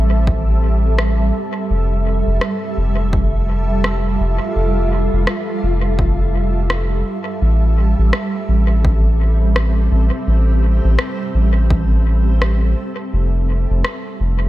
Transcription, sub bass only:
Already playing: A1
1.70 F1
2.27 F1
2.77 F1
4.20 F1
4.56 F1
5.13 F1
5.63 F1
7.42 A1
7.99 A1
8.49 A1
9.92 A1
10.27 A1
10.85 A1
11.35 A1
13.13 F1
13.70 F1
14.20 F1

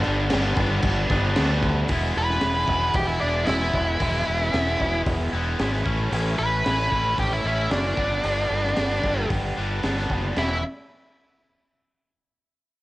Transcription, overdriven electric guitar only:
Already playing: G2 D3
0.04 G3 B3 D4
0.31 G2 D3 G3 B3 D4
0.57 G3 B3 D4
1.10 G3 B3 D4
1.35 D3 G3 B3 D4
1.89 E3 G#3 B3 E4
2.15 G#3 B3 E4
2.41 E3 G#3 B3 E4
2.67 G#3 B3 E4
3.21 G#3 B3 E4
3.47 E3 G#3 B3 E4
4.00 E3 G#3 B3 E4
4.26 G#3 B3 E4
4.52 E3 G#3 B3
4.56 E4
4.80 G#3 B3 E4
5.32 G#3 B3 E4
5.59 E3 G#3 B3 E4
5.85 A2 E3 A3 C#4 E4
6.11 A2 E3 A3 C#4 E4
6.37 C#4 E4
6.42 A3
6.65 A2 E3 A3 C#4 E4
6.92 A3 C#4 E4
7.44 C#4 E4
7.49 A3
7.70 E3 A3 C#4 E4
7.96 D3 G3 B3 D4
8.00 G2
8.24 G2 D3 G3 B3 D4
8.49 G3 B3 D4
8.76 G2 D3 G3 B3
8.81 D4
9.04 G3 B3 D4
9.57 G3 B3 D4
9.83 D3 G3 B3 D4
10.38 E2 B2 E3

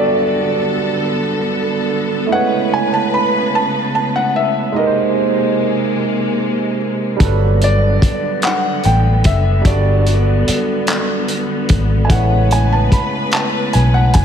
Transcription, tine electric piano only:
Already playing: G3 D4 F#4 A4 D5
2.27 G#3 A3 E4
2.33 B4 C#5
4.72 G#3 D#4
4.76 G4 A#4
4.81 B4
4.87 C5
7.16 G3 D4
7.21 F#3 A4
7.25 B4
9.61 G3 D4
9.65 F#4 A4
9.70 D5
12.07 A3 E4
12.11 G#3 B4
12.15 C#5

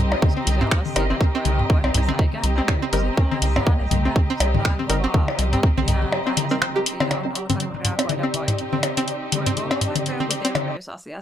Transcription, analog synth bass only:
Already playing: C2
0.47 C2
0.96 G1
1.45 C2
1.84 C2
1.94 C2
2.44 C2
2.93 G1
3.42 C2
3.81 C2
3.91 C2
4.40 C2
4.89 G1
5.39 C2
5.78 C2
5.88 C2

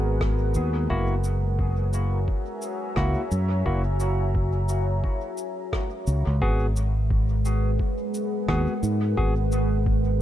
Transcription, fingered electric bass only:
Already playing: G#1
0.56 D#2
0.90 F#1
2.97 C#2
3.31 F#2
3.66 F#1
6.07 C#2
6.27 C#2
6.42 G#1
8.48 D#2
8.83 G#2
9.17 G#1

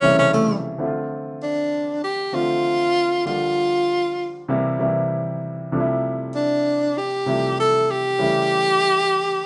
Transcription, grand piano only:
Already playing: C#3 E3 G3 A3 E4
0.01 C3 E3 G3 A3 E4
0.08 C#3
0.78 D3 F3 A3 C4 E4
0.86 F4
2.32 D3 F3 A3 C4 F4
3.25 D3 F3 G3 A#3 F4
4.48 C3 E3 G3 A#3 E4
4.79 C3 E3 G3 A#3 E4
5.72 C3 F3 G3 A3 D4
5.80 E4
7.26 C3 F3 G3 A3 E4
8.19 C#3 E3 G3 A3 E4

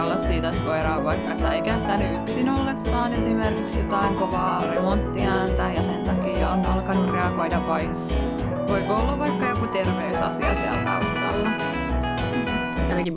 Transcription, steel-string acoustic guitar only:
Already playing: E2
0.07 B3 E4
0.22 B2
0.52 E3 G#3 B3 E4
0.66 B3 E4
0.81 A2
1.10 E3 A3 C#4 E4
1.24 C#4 E4
1.38 E2
1.67 E3 A3 C#4 E4
1.83 C#4 E4
1.97 A2
2.27 E3 A3 C#4 E4
2.41 C#4 E4
2.56 E2
2.85 E3 A3 C#4 E4
3.00 C#4 E4
3.15 A2
3.43 E3 A3 C#4 E4
3.56 C#4 E4
3.72 E2
4.01 E3 A3 C#4 E4
4.16 C#4 E4
4.31 E2
4.59 E3 G#3 B3 E4
4.74 B3 E4
4.89 B2
5.17 E3 G#3 B3 E4
5.32 B3 E4
5.47 B2
5.75 F#3 B3 D#4 F#4
5.89 D#4 F#4
6.05 F#2
6.34 F#3 B3 D#4 F#4
6.48 D#4 F#4
6.63 B2
6.92 F#3 B3 D#4 F#4
7.07 D#4 F#4
7.22 F#2
7.50 F#3 B3 D#4 F#4
7.80 E2
8.09 E3 G#3 B3 E4
8.23 B3 E4
8.38 B2
8.67 E3 G#3 B3 E4
8.82 B3 E4
8.97 B2
9.25 F#3 B3 D#4 F#4
9.40 D#4 F#4
9.55 F#2
9.84 F#3 B3 D#4 F#4
9.98 D#4 F#4
10.13 E2
10.42 E3 G#3 B3 E4
10.57 B3 E4
10.72 B2
11.00 E3 G#3 B3 E4
11.15 B3 E4
11.29 E2
11.58 E3 G#3 B3 E4
11.73 B3 E4
11.88 B2
12.17 E3 G#3 B3 E4
12.32 B3 E4
12.47 E2
12.76 E3 G#3 B3 E4
12.91 B3 E4

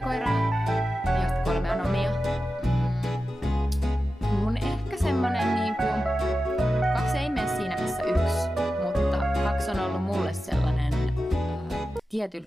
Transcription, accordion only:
Already playing: E5
0.26 G5
0.52 F#5
0.68 E5
1.05 C#5
1.67 C#5
1.83 B4
5.21 D5
5.39 E5
5.78 C#5
6.04 C#5
6.57 B4
6.82 D#5
7.37 D#5
8.02 B4
8.17 B4
8.55 B4
8.93 G#4
9.19 C#5

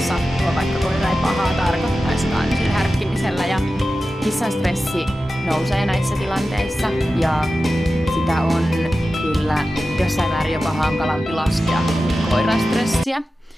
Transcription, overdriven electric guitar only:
Already playing: F3 A3 C4
0.00 F4
0.17 A3 C4 F4
0.38 F3 A3 C4 F4
0.61 A3 C4 F4
0.80 E3 G3 C4 E4
1.02 G3 C4 E4
1.23 E3 G3 C4 E4
1.44 G3 C4 E4
2.09 E3 G3 C4 E4
2.30 G3 C4 E4
2.52 E3 G3 C4 E4
2.72 G3 C4 E4
11.67 E3 A3 C4 E4
12.09 E3 A3 C4 E4
12.51 E3 A3 C4 E4
12.93 E3 A3 C4 E4

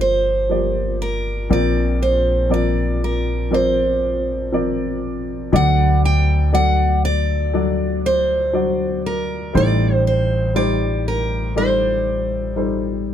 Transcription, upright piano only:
Already playing: G1 G2 F3 A#3 G4 C5 D5
0.49 F3 A#3 G4 D5
1.49 A#1 A#2 F3 C4 A#4 D5
2.49 F3 C4 A#4 D5
3.51 F3 C4 A#4 D5
4.52 F3 C4 A#4 D5
5.52 D2 D3 F#3 D4 A4 D5
6.52 F#3 D4 A4 D5
7.54 F#3 D4 A4 D5
8.53 F#3 D4 F#4 D5
9.53 A1 A2 G3 D#4 A4 C5
10.54 G3 D#4 G4 C5
11.56 G3 D#4 A4 D5
12.56 G3 D#4 A4 C5

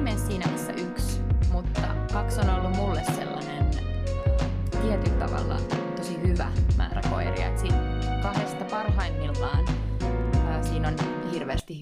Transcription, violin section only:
2.43 F#5
3.41 F5
3.75 D#5
4.07 C#5
7.70 F#5
8.68 D#5
9.02 C#5
9.35 B4

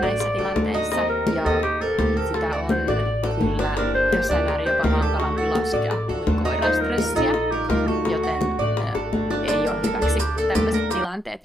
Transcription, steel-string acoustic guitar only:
0.01 A3 D4 F#4
0.20 muted steel-string acoustic guitar stroke
0.37 A3 D4 F#4
0.55 D3 A3 D4 F#4
0.73 A3 D4 F#4
0.91 D#3 A#3 C4 G4
1.26 D#3 A#3 C4 G4
1.44 A#3 C4 G4
1.63 muted steel-string acoustic guitar stroke
1.80 A#3 C4 G4
1.98 D#3 A#3 C4 G4
2.16 A#3 C4 G4
2.33 D3 A3 D4 F#4
2.69 D3 A3 D4 F#4
2.87 A3 D4 F#4
3.06 muted steel-string acoustic guitar stroke
3.23 A3 D4 F#4
3.40 D3 A3 D4 F#4
3.59 A3 D4 F#4
3.76 D3 F3 A#3 D4 G4
4.11 F3 A#3 D4 G4
4.29 F3 A#3 D4 G4
4.48 muted steel-string acoustic guitar stroke
4.65 A#3 D4 G4
4.83 D3 F3 A#3 D4 G4
5.01 A#3 D4 G4
5.19 D3 A3 D4 F#4
5.55 D3 A3 D4 F#4
5.72 A3 D4 F#4
5.90 muted steel-string acoustic guitar stroke
6.08 A3 D4 F#4
6.26 D3 A3 D4 F#4
6.44 A3 D4 F#4
6.61 D#3 G3 D#4 F4
6.97 D#3 G3 D#4 F4
7.15 G3 D#4 F4
7.33 muted steel-string acoustic guitar stroke
7.50 G3 D#4 F4
7.68 D#3 G3 D#4 F4
7.87 G3 D#4 F4
8.04 D3 A3 D4 F#4
8.41 D3 A3 D4 F#4
8.59 A3 D4 F#4
8.76 muted steel-string acoustic guitar stroke
8.94 A3 D4 F#4
9.12 D3 A3 D4 F#4
9.30 A3 D4 F#4
9.47 D3 G3 A#3 D4 A4
9.83 G3 A#3 D4 A4
10.00 G3 A#3 D4 A4
10.18 muted steel-string acoustic guitar stroke
10.36 A#3 D4 A4
10.54 D3 G3 A#3 D4 A4
10.73 A#3 D4 A4
10.91 D#3 G3 D#4 F4

